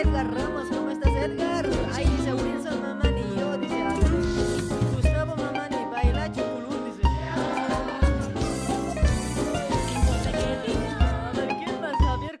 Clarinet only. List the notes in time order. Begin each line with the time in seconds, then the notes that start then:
0.06 D#4
0.37 F4
0.72 D#4
1.04 C#4
1.39 C#4
2.04 C4
2.38 A#3
2.73 G#3
3.04 G3
3.69 C4
4.01 G#3